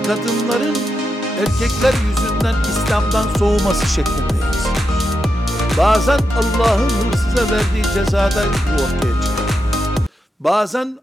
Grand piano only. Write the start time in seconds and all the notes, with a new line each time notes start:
1.46 D#6
1.82 D#6
2.17 D#6
2.52 F6
2.76 D#6
3.00 D#6
3.35 D#6
3.71 D#6
4.06 D#6
4.41 F6
4.65 C6
4.89 D#6
5.24 D6
5.59 D6
5.95 D6
6.30 F6
6.54 C6
6.78 D6
7.13 F6
7.48 F6
7.84 F6
8.19 G6
8.43 D#6
8.66 F6
9.02 D#6
9.37 D#6
9.73 D#6